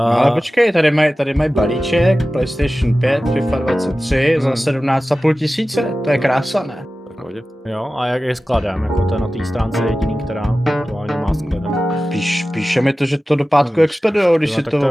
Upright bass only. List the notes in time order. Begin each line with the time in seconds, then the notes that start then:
Already playing: A#2
1.36 D3
1.57 D#3
1.79 G2
1.98 B2
2.20 D#3
2.41 D3
2.61 C3
2.81 B2
3.05 A2
3.26 A#2
3.48 D#2
3.68 F#2
3.90 A#2
4.10 C3
8.54 E2
8.75 D2
8.97 F#2
9.18 G#2
9.39 F#2
9.59 G#2
9.74 A#2
9.88 C#3
10.02 D3
10.23 F#2
10.44 B2
10.66 D3
10.88 C#3
11.08 D3
11.28 D#3
11.51 F3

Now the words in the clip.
No ale počkej, tady mají tady maj balíček, PlayStation 5, FIFA 23 hmm. za 17,5 tisíce, to je hmm. krása, ne? Jo, a jak je skladem, jako to je na té stránce jediný, která aktuálně má skladem. Píš, píše mi to, že to do pátku hmm, expedujou, když no, si to, to